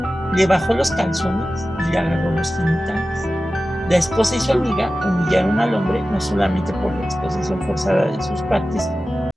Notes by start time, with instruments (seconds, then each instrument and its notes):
Already playing: analog synth pad C3
0.04 fingered electric bass E1, analog synth pad G3 A3 E4, clean electric guitar G4, synth bell E6
0.33 synth bell G6
0.61 fingered electric bass E1, clean electric guitar G4, synth bell G6
0.90 fingered electric bass E2, clean electric guitar E4, synth bell F#6
1.20 fingered electric bass E1, clean electric guitar G4, synth bell E6
1.49 fingered electric bass E1
1.78 fingered electric bass F#1, clean electric guitar E4, synth bell A6
2.07 fingered electric bass F#1, clean electric guitar C4
2.36 fingered electric bass E1, clean electric guitar G4, analog synth pad G4, synth bell G6
2.67 synth bell A6
2.95 fingered electric bass E1, clean electric guitar G4, synth bell A6
3.24 fingered electric bass E2, clean electric guitar E4
3.53 fingered electric bass E1, clean electric guitar G4, synth bell G6
3.83 fingered electric bass E1
4.11 fingered electric bass F#1, clean electric guitar E4, synth bell E6
4.40 fingered electric bass C2, clean electric guitar C4
4.69 fingered electric bass D2, analog synth pad F#3 D4, clean electric guitar F#4, synth bell D6
5.01 synth bell F#6
5.27 fingered electric bass D2, clean electric guitar F#4, synth bell F#6
5.56 fingered electric bass D3, clean electric guitar E4, synth bell C6
5.86 fingered electric bass D2, clean electric guitar F#4
6.15 fingered electric bass D2
6.44 fingered electric bass E2, clean electric guitar D4
6.74 fingered electric bass C2, clean electric guitar B3
7.02 fingered electric bass D2, analog synth pad C4, clean electric guitar F#4
7.61 fingered electric bass D2, clean electric guitar F#4
7.90 fingered electric bass D3, clean electric guitar E4
8.19 fingered electric bass D2, clean electric guitar F#4
8.49 fingered electric bass D2
8.77 fingered electric bass E2, clean electric guitar D4, synth bell E5
9.07 fingered electric bass D2, clean electric guitar B3